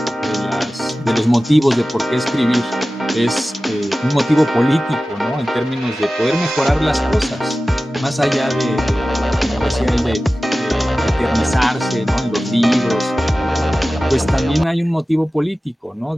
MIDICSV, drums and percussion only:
0, 0, Header, 1, 2, 480
1, 0, Start_track
1, 0, Key_signature, -3, "minor"
1, 0, Tempo, 550459
1, 64, Time_signature, 4, 2, 24, 8
1, 12762, End_track
2, 0, Start_track
2, 0, Title_t, "Drums"
2, 58, Note_on_c, 9, 42, 78
2, 63, Note_on_c, 9, 36, 96
2, 67, Note_on_c, 9, 82, 41
2, 146, Note_off_c, 9, 42, 0
2, 150, Note_off_c, 9, 36, 0
2, 154, Note_off_c, 9, 82, 0
2, 210, Note_on_c, 9, 38, 61
2, 298, Note_off_c, 9, 38, 0
2, 300, Note_on_c, 9, 42, 69
2, 300, Note_on_c, 9, 82, 92
2, 387, Note_off_c, 9, 42, 0
2, 387, Note_off_c, 9, 82, 0
2, 452, Note_on_c, 9, 42, 37
2, 457, Note_on_c, 9, 82, 52
2, 537, Note_off_c, 9, 82, 0
2, 537, Note_on_c, 9, 82, 41
2, 539, Note_off_c, 9, 42, 0
2, 539, Note_on_c, 9, 38, 62
2, 539, Note_on_c, 9, 42, 82
2, 543, Note_on_c, 9, 36, 98
2, 624, Note_off_c, 9, 82, 0
2, 626, Note_off_c, 9, 38, 0
2, 626, Note_off_c, 9, 42, 0
2, 630, Note_off_c, 9, 36, 0
2, 779, Note_on_c, 9, 42, 68
2, 779, Note_on_c, 9, 82, 85
2, 866, Note_off_c, 9, 42, 0
2, 867, Note_off_c, 9, 82, 0
2, 931, Note_on_c, 9, 37, 38
2, 931, Note_on_c, 9, 82, 55
2, 1017, Note_off_c, 9, 82, 0
2, 1017, Note_on_c, 9, 82, 36
2, 1018, Note_off_c, 9, 37, 0
2, 1018, Note_on_c, 9, 38, 67
2, 1018, Note_on_c, 9, 42, 83
2, 1022, Note_on_c, 9, 36, 96
2, 1104, Note_off_c, 9, 82, 0
2, 1105, Note_off_c, 9, 38, 0
2, 1105, Note_off_c, 9, 42, 0
2, 1110, Note_off_c, 9, 36, 0
2, 1170, Note_on_c, 9, 42, 70
2, 1257, Note_off_c, 9, 42, 0
2, 1260, Note_on_c, 9, 82, 82
2, 1347, Note_off_c, 9, 82, 0
2, 1413, Note_on_c, 9, 42, 39
2, 1415, Note_on_c, 9, 82, 53
2, 1500, Note_off_c, 9, 42, 0
2, 1501, Note_on_c, 9, 38, 70
2, 1501, Note_on_c, 9, 42, 83
2, 1502, Note_off_c, 9, 82, 0
2, 1502, Note_on_c, 9, 36, 94
2, 1503, Note_on_c, 9, 82, 43
2, 1588, Note_off_c, 9, 38, 0
2, 1588, Note_off_c, 9, 42, 0
2, 1589, Note_off_c, 9, 36, 0
2, 1590, Note_off_c, 9, 82, 0
2, 1654, Note_on_c, 9, 42, 64
2, 1741, Note_off_c, 9, 42, 0
2, 1743, Note_on_c, 9, 42, 72
2, 1744, Note_on_c, 9, 82, 101
2, 1830, Note_off_c, 9, 42, 0
2, 1832, Note_off_c, 9, 82, 0
2, 1897, Note_on_c, 9, 82, 56
2, 1982, Note_off_c, 9, 82, 0
2, 1982, Note_on_c, 9, 36, 98
2, 1982, Note_on_c, 9, 38, 74
2, 1982, Note_on_c, 9, 42, 81
2, 1982, Note_on_c, 9, 82, 38
2, 2069, Note_off_c, 9, 38, 0
2, 2069, Note_off_c, 9, 42, 0
2, 2069, Note_off_c, 9, 82, 0
2, 2070, Note_off_c, 9, 36, 0
2, 2221, Note_on_c, 9, 82, 87
2, 2223, Note_on_c, 9, 38, 77
2, 2223, Note_on_c, 9, 42, 69
2, 2308, Note_off_c, 9, 82, 0
2, 2310, Note_off_c, 9, 38, 0
2, 2310, Note_off_c, 9, 42, 0
2, 2366, Note_on_c, 9, 82, 59
2, 2371, Note_on_c, 9, 42, 38
2, 2453, Note_off_c, 9, 82, 0
2, 2458, Note_off_c, 9, 42, 0
2, 2460, Note_on_c, 9, 82, 38
2, 2461, Note_on_c, 9, 38, 78
2, 2461, Note_on_c, 9, 42, 81
2, 2464, Note_on_c, 9, 36, 93
2, 2547, Note_off_c, 9, 82, 0
2, 2548, Note_off_c, 9, 38, 0
2, 2548, Note_off_c, 9, 42, 0
2, 2551, Note_off_c, 9, 36, 0
2, 2703, Note_on_c, 9, 38, 79
2, 2703, Note_on_c, 9, 42, 68
2, 2711, Note_on_c, 9, 82, 82
2, 2790, Note_off_c, 9, 38, 0
2, 2790, Note_off_c, 9, 42, 0
2, 2798, Note_off_c, 9, 82, 0
2, 2860, Note_on_c, 9, 82, 57
2, 2943, Note_on_c, 9, 38, 87
2, 2943, Note_on_c, 9, 42, 84
2, 2945, Note_on_c, 9, 36, 98
2, 2948, Note_off_c, 9, 82, 0
2, 2949, Note_on_c, 9, 82, 43
2, 3030, Note_off_c, 9, 38, 0
2, 3030, Note_off_c, 9, 42, 0
2, 3033, Note_off_c, 9, 36, 0
2, 3036, Note_off_c, 9, 82, 0
2, 3094, Note_on_c, 9, 42, 71
2, 3181, Note_off_c, 9, 42, 0
2, 3183, Note_on_c, 9, 38, 83
2, 3183, Note_on_c, 9, 82, 94
2, 3270, Note_off_c, 9, 38, 0
2, 3270, Note_off_c, 9, 82, 0
2, 3336, Note_on_c, 9, 82, 53
2, 3337, Note_on_c, 9, 42, 40
2, 3423, Note_off_c, 9, 82, 0
2, 3424, Note_off_c, 9, 42, 0
2, 3424, Note_on_c, 9, 38, 88
2, 3424, Note_on_c, 9, 42, 84
2, 3425, Note_on_c, 9, 36, 94
2, 3427, Note_on_c, 9, 82, 42
2, 3511, Note_off_c, 9, 38, 0
2, 3511, Note_off_c, 9, 42, 0
2, 3513, Note_off_c, 9, 36, 0
2, 3514, Note_off_c, 9, 82, 0
2, 3578, Note_on_c, 9, 42, 61
2, 3663, Note_on_c, 9, 82, 90
2, 3665, Note_off_c, 9, 42, 0
2, 3666, Note_on_c, 9, 38, 92
2, 3666, Note_on_c, 9, 42, 72
2, 3750, Note_off_c, 9, 82, 0
2, 3753, Note_off_c, 9, 38, 0
2, 3753, Note_off_c, 9, 42, 0
2, 3813, Note_on_c, 9, 82, 64
2, 3900, Note_off_c, 9, 82, 0
2, 5813, Note_on_c, 9, 82, 40
2, 5821, Note_on_c, 9, 42, 86
2, 5825, Note_on_c, 9, 36, 124
2, 5900, Note_off_c, 9, 82, 0
2, 5908, Note_off_c, 9, 42, 0
2, 5912, Note_off_c, 9, 36, 0
2, 6057, Note_on_c, 9, 82, 85
2, 6063, Note_on_c, 9, 42, 68
2, 6144, Note_off_c, 9, 82, 0
2, 6150, Note_off_c, 9, 42, 0
2, 6212, Note_on_c, 9, 82, 60
2, 6216, Note_on_c, 9, 36, 108
2, 6216, Note_on_c, 9, 42, 38
2, 6300, Note_off_c, 9, 82, 0
2, 6303, Note_off_c, 9, 42, 0
2, 6303, Note_on_c, 9, 82, 40
2, 6304, Note_off_c, 9, 36, 0
2, 6304, Note_on_c, 9, 38, 127
2, 6304, Note_on_c, 9, 42, 84
2, 6390, Note_off_c, 9, 82, 0
2, 6391, Note_off_c, 9, 38, 0
2, 6391, Note_off_c, 9, 42, 0
2, 6544, Note_on_c, 9, 42, 69
2, 6545, Note_on_c, 9, 82, 102
2, 6631, Note_off_c, 9, 42, 0
2, 6632, Note_off_c, 9, 82, 0
2, 6695, Note_on_c, 9, 82, 52
2, 6696, Note_on_c, 9, 37, 41
2, 6697, Note_on_c, 9, 36, 62
2, 6782, Note_off_c, 9, 82, 0
2, 6783, Note_off_c, 9, 37, 0
2, 6784, Note_off_c, 9, 36, 0
2, 6785, Note_on_c, 9, 42, 85
2, 6785, Note_on_c, 9, 82, 37
2, 6872, Note_off_c, 9, 42, 0
2, 6872, Note_off_c, 9, 82, 0
2, 6938, Note_on_c, 9, 37, 58
2, 6938, Note_on_c, 9, 38, 38
2, 7021, Note_on_c, 9, 82, 102
2, 7025, Note_off_c, 9, 37, 0
2, 7025, Note_off_c, 9, 38, 0
2, 7108, Note_off_c, 9, 82, 0
2, 7166, Note_on_c, 9, 82, 52
2, 7176, Note_on_c, 9, 42, 41
2, 7253, Note_off_c, 9, 82, 0
2, 7256, Note_on_c, 9, 82, 38
2, 7263, Note_off_c, 9, 42, 0
2, 7263, Note_on_c, 9, 38, 122
2, 7263, Note_on_c, 9, 42, 83
2, 7343, Note_off_c, 9, 82, 0
2, 7350, Note_off_c, 9, 38, 0
2, 7350, Note_off_c, 9, 42, 0
2, 7415, Note_on_c, 9, 42, 62
2, 7503, Note_off_c, 9, 42, 0
2, 7503, Note_on_c, 9, 82, 100
2, 7504, Note_on_c, 9, 42, 74
2, 7590, Note_off_c, 9, 82, 0
2, 7591, Note_off_c, 9, 42, 0
2, 7656, Note_on_c, 9, 82, 51
2, 7740, Note_off_c, 9, 82, 0
2, 7740, Note_on_c, 9, 82, 41
2, 7742, Note_on_c, 9, 42, 85
2, 7746, Note_on_c, 9, 36, 127
2, 7828, Note_off_c, 9, 82, 0
2, 7829, Note_off_c, 9, 42, 0
2, 7833, Note_off_c, 9, 36, 0
2, 7980, Note_on_c, 9, 42, 71
2, 7981, Note_on_c, 9, 82, 94
2, 8067, Note_off_c, 9, 42, 0
2, 8068, Note_off_c, 9, 82, 0
2, 8129, Note_on_c, 9, 42, 41
2, 8135, Note_on_c, 9, 82, 60
2, 8137, Note_on_c, 9, 36, 62
2, 8216, Note_off_c, 9, 42, 0
2, 8219, Note_on_c, 9, 38, 127
2, 8219, Note_on_c, 9, 42, 89
2, 8222, Note_off_c, 9, 82, 0
2, 8224, Note_off_c, 9, 36, 0
2, 8228, Note_on_c, 9, 82, 41
2, 8306, Note_off_c, 9, 38, 0
2, 8306, Note_off_c, 9, 42, 0
2, 8315, Note_off_c, 9, 82, 0
2, 8460, Note_on_c, 9, 42, 69
2, 8465, Note_on_c, 9, 82, 95
2, 8547, Note_off_c, 9, 42, 0
2, 8552, Note_off_c, 9, 82, 0
2, 8612, Note_on_c, 9, 37, 39
2, 8613, Note_on_c, 9, 82, 54
2, 8616, Note_on_c, 9, 36, 118
2, 8699, Note_off_c, 9, 37, 0
2, 8700, Note_off_c, 9, 82, 0
2, 8700, Note_on_c, 9, 42, 84
2, 8701, Note_on_c, 9, 82, 42
2, 8704, Note_off_c, 9, 36, 0
2, 8787, Note_off_c, 9, 42, 0
2, 8788, Note_off_c, 9, 82, 0
2, 8851, Note_on_c, 9, 42, 72
2, 8938, Note_off_c, 9, 42, 0
2, 8945, Note_on_c, 9, 36, 115
2, 8946, Note_on_c, 9, 82, 97
2, 9032, Note_off_c, 9, 36, 0
2, 9033, Note_off_c, 9, 82, 0
2, 9092, Note_on_c, 9, 42, 42
2, 9100, Note_on_c, 9, 82, 54
2, 9179, Note_off_c, 9, 42, 0
2, 9181, Note_on_c, 9, 38, 126
2, 9181, Note_on_c, 9, 42, 83
2, 9187, Note_off_c, 9, 82, 0
2, 9188, Note_on_c, 9, 82, 38
2, 9268, Note_off_c, 9, 38, 0
2, 9268, Note_off_c, 9, 42, 0
2, 9276, Note_off_c, 9, 82, 0
2, 9331, Note_on_c, 9, 42, 66
2, 9418, Note_off_c, 9, 42, 0
2, 9420, Note_on_c, 9, 82, 99
2, 9422, Note_on_c, 9, 42, 74
2, 9508, Note_off_c, 9, 82, 0
2, 9509, Note_off_c, 9, 42, 0
2, 9578, Note_on_c, 9, 82, 57
2, 9658, Note_off_c, 9, 82, 0
2, 9658, Note_on_c, 9, 82, 39
2, 9662, Note_on_c, 9, 42, 85
2, 9664, Note_on_c, 9, 36, 125
2, 9745, Note_off_c, 9, 82, 0
2, 9749, Note_off_c, 9, 42, 0
2, 9751, Note_off_c, 9, 36, 0
2, 9899, Note_on_c, 9, 82, 96
2, 9900, Note_on_c, 9, 42, 67
2, 9986, Note_off_c, 9, 82, 0
2, 9987, Note_off_c, 9, 42, 0
2, 10049, Note_on_c, 9, 82, 63
2, 10050, Note_on_c, 9, 42, 38
2, 10055, Note_on_c, 9, 36, 109
2, 10136, Note_off_c, 9, 82, 0
2, 10137, Note_off_c, 9, 42, 0
2, 10140, Note_on_c, 9, 38, 127
2, 10140, Note_on_c, 9, 42, 85
2, 10142, Note_off_c, 9, 36, 0
2, 10144, Note_on_c, 9, 82, 42
2, 10227, Note_off_c, 9, 38, 0
2, 10227, Note_off_c, 9, 42, 0
2, 10232, Note_off_c, 9, 82, 0
2, 10381, Note_on_c, 9, 42, 68
2, 10386, Note_on_c, 9, 82, 97
2, 10469, Note_off_c, 9, 42, 0
2, 10473, Note_off_c, 9, 82, 0
2, 10529, Note_on_c, 9, 82, 61
2, 10531, Note_on_c, 9, 37, 37
2, 10535, Note_on_c, 9, 36, 66
2, 10617, Note_off_c, 9, 82, 0
2, 10618, Note_off_c, 9, 37, 0
2, 10620, Note_on_c, 9, 42, 86
2, 10621, Note_on_c, 9, 82, 46
2, 10622, Note_off_c, 9, 36, 0
2, 10707, Note_off_c, 9, 42, 0
2, 10708, Note_off_c, 9, 82, 0
2, 10773, Note_on_c, 9, 37, 53
2, 10773, Note_on_c, 9, 38, 41
2, 10773, Note_on_c, 9, 42, 71
2, 10858, Note_on_c, 9, 82, 94
2, 10860, Note_off_c, 9, 37, 0
2, 10860, Note_off_c, 9, 38, 0
2, 10860, Note_off_c, 9, 42, 0
2, 10946, Note_off_c, 9, 82, 0
2, 11012, Note_on_c, 9, 42, 40
2, 11020, Note_on_c, 9, 82, 59
2, 11099, Note_off_c, 9, 42, 0
2, 11102, Note_on_c, 9, 38, 122
2, 11102, Note_on_c, 9, 42, 85
2, 11107, Note_off_c, 9, 82, 0
2, 11108, Note_on_c, 9, 82, 45
2, 11189, Note_off_c, 9, 38, 0
2, 11189, Note_off_c, 9, 42, 0
2, 11196, Note_off_c, 9, 82, 0
2, 11250, Note_on_c, 9, 42, 63
2, 11337, Note_off_c, 9, 42, 0
2, 11339, Note_on_c, 9, 42, 73
2, 11354, Note_on_c, 9, 82, 90
2, 11426, Note_off_c, 9, 42, 0
2, 11441, Note_off_c, 9, 82, 0
2, 11495, Note_on_c, 9, 82, 54
2, 11578, Note_on_c, 9, 42, 80
2, 11582, Note_off_c, 9, 82, 0
2, 11584, Note_on_c, 9, 36, 127
2, 11586, Note_on_c, 9, 82, 42
2, 11666, Note_off_c, 9, 42, 0
2, 11671, Note_off_c, 9, 36, 0
2, 11674, Note_off_c, 9, 82, 0
2, 11820, Note_on_c, 9, 42, 66
2, 11824, Note_on_c, 9, 82, 87
2, 11908, Note_off_c, 9, 42, 0
2, 11911, Note_off_c, 9, 82, 0
2, 11971, Note_on_c, 9, 42, 38
2, 11974, Note_on_c, 9, 82, 56
2, 11975, Note_on_c, 9, 36, 65
2, 12058, Note_off_c, 9, 42, 0
2, 12058, Note_off_c, 9, 82, 0
2, 12058, Note_on_c, 9, 82, 38
2, 12059, Note_on_c, 9, 38, 127
2, 12059, Note_on_c, 9, 42, 81
2, 12062, Note_off_c, 9, 36, 0
2, 12146, Note_off_c, 9, 38, 0
2, 12146, Note_off_c, 9, 42, 0
2, 12146, Note_off_c, 9, 82, 0
2, 12300, Note_on_c, 9, 42, 65
2, 12301, Note_on_c, 9, 82, 104
2, 12387, Note_off_c, 9, 42, 0
2, 12388, Note_off_c, 9, 82, 0
2, 12450, Note_on_c, 9, 82, 56
2, 12453, Note_on_c, 9, 37, 38
2, 12456, Note_on_c, 9, 36, 116
2, 12537, Note_off_c, 9, 82, 0
2, 12540, Note_off_c, 9, 37, 0
2, 12541, Note_on_c, 9, 42, 81
2, 12543, Note_off_c, 9, 36, 0
2, 12628, Note_off_c, 9, 42, 0
2, 12692, Note_on_c, 9, 42, 65
2, 12762, Note_off_c, 9, 42, 0
2, 12762, End_track
0, 0, End_of_file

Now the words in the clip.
de las de los motivos de por qué escribir es eh, un motivo político, ¿no? En términos de poder mejorar las cosas, más allá de, como decía él, de, eternizarse, ¿no? En los libros y, pues también hay un motivo político, ¿no?